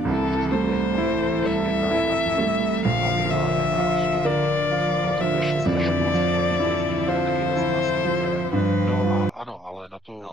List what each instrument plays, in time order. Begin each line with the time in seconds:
Already playing: string section G4
0.05 grand piano C2, cello E3, string section E3 A4, violin A4
0.51 cello G3, grand piano A3, violin C5
0.98 cello E3, grand piano E4
1.44 cello G3, grand piano A4, violin E5
1.91 cello E3, grand piano E4
2.38 cello G3, grand piano A3
2.85 grand piano A#1, string section D3 F4 A#4, cello F3, violin F5
3.30 cello D3, grand piano F3, violin E5
3.77 cello F3, grand piano F4
4.25 cello D3, grand piano A#4, violin D5
4.71 cello F3, grand piano F4
5.19 cello D3, grand piano F3, violin E5
5.65 grand piano F2, cello E3, string section A4 E5, violin D5
6.12 cello F3, grand piano F3
6.58 cello E3, grand piano E4
7.06 cello F3, grand piano F4, violin C5
7.54 cello E3, grand piano E4
8.04 grand piano F3, cello F3
8.51 grand piano G2, cello F3, string section F3 D4 G4, violin B4
9.01 grand piano F3, cello G3